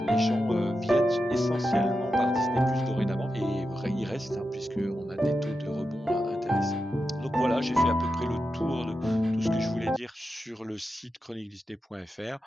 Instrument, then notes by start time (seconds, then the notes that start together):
grand piano
0.08 A2 F5
0.49 F3
0.89 F4 D5
1.31 B2
1.64 G5
1.73 G3 F5
2.13 B3 G5
2.35 A5
2.55 C3 G5
2.97 G3
3.41 E4
3.85 G3
4.30 G4
4.76 G3
5.18 D3 D5
5.66 A3
6.07 F4 F5
6.49 G2 G5
6.93 D3
7.34 B3 A5
7.76 E2 B5
8.19 B2
8.60 E3
9.03 A2
9.45 E3 E5
9.87 C4 G5